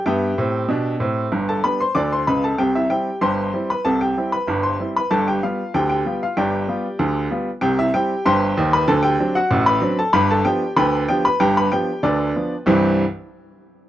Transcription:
<<
  \new Staff \with { instrumentName = "Upright piano" } { \time 2/4 \key c \major \tempo 4 = 95 <g' e'' g''>2~ | <g' e'' g''>16 <a' a''>16 <b' b''>16 <c'' c'''>16 <d'' d'''>16 <c'' c'''>16 <b' b''>16 <a' a''>16 | <g' g''>16 <e' e''>16 <g' g''>8 <c'' g'' c'''>8. <b' b''>16 | <a' a''>16 <g' g''>8 <b' b''>8 <c'' c'''>8 <b' b''>16 |
<a' a''>16 <g' g''>16 <f' f''>8 <g' g''>16 <g' g''>8 <f' f''>16 | <g' d'' g''>4. r8 | <g' g''>16 <e' e''>16 <g' g''>8 <c'' g'' c'''>8. <b' b''>16 | <a' a''>16 <g' g''>8 <fis' fis''>8 <b' b''>8 <a' a''>16 |
<b' b''>16 <a' a''>16 <g' g''>8 <b' g'' b''>8 <g' g''>16 <b' b''>16 | <g' g''>16 <b' b''>16 <g' g''>8 <d' b' d''>4 | <c, g, e g c' e' c''>8 r4. | }
  \new Staff \with { instrumentName = "Upright piano" } { \clef bass \time 2/4 \key c \major <g, b>8 <a, c'>8 <b, d'>8 <a, c'>8 | <g,, g,>8 <g b d'>8 <d, d>8 <des, des>8 | <c, c>8 <g c' e'>8 <g,, g,>8 <g c' e'>8 | <c, c>8 <g c' e'>8 <g,, g,>8 <g c' e'>8 |
<g,, g,>8 <g b>8 <d, d>8 <g b f'>8 | <g,, g,>8 <g b f'>8 <d, d>8 <g b f'>8 | <c, c>8 <g c' e'>8 <g,, g,>8 <ees, ees>8 | <d, d>8 <fis c' d'>8 <a,, a,>8 <fis c' d'>8 |
<g,, g,>8 <f b d'>8 <d, d>8 <f b d'>8 | <g,, g,>8 <f b d'>8 <d, d>8 <f b d'>8 | r2 | }
>>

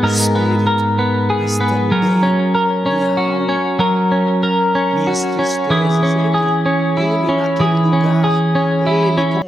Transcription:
\new Staff \with { instrumentName = "Clean electric guitar" } { \time 6/8 \key fis \mixolydian \tempo 4. = 64 <gis, b gis' ais'>8 b8 ais'8 b8 gis'8 b8 | <fis ais'>8 cis'8 ais'8 cis'8 fis'8 cis'8 | <fis ais'>8 cis'8 ais'8 cis'8 fis'8 cis'8 | <e gis'>8 cis'8 gis'8 cis'8 e'8 cis'8 |
<e gis'>8 cis'8 gis'8 cis'8 e'8 cis'8 | }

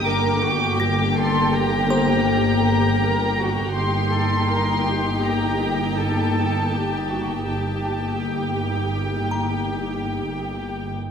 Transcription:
<<
  \new Staff \with { instrumentName = "Music box" } { \time 5/4 \key ees \lydian \tempo 4 = 81 ees''4 bes'''4. <c'' c'''>2~ <c'' c'''>8~ | <c'' c'''>8 r1 r8 | r2 r8 bes''2~ bes''8 | }
  \new Staff \with { instrumentName = "Violin section" } { \time 5/4 \key ees \lydian d'''4. c'''8 bes''2. | c'''2 bes''4 a''2 | a''4 g''2.~ g''8 r8 | }
  \new Staff \with { instrumentName = "Violin section" } { \time 5/4 \key ees \lydian <g' g''>1~ <g' g''>4 | <g' g''>1~ <g' g''>4 | <g' g''>1~ <g' g''>8. r16 | }
  \new Staff \with { instrumentName = "Cello section" } { \time 5/4 \key ees \lydian bes'8 fis'8 g'8 a'8 g'4 g'4 bes'8 fis'8 | g'8 a'8 bes'8 g'4. a'4 g'8 fis'8 | g'1~ g'8 r8 | }
  \new Staff \with { instrumentName = "Viola section" } { \time 5/4 \key ees \lydian <d bes>1~ <d bes>4 | <bes ees'>1~ <bes ees'>4 | <bes ees'>1~ <bes ees'>8. r16 | }
  \new Staff \with { instrumentName = "Double bass section" } { \clef bass \time 5/4 \key ees \lydian g,,1~ g,,4 | g,,1~ g,,4 | g,,1~ g,,8. r16 | }
>>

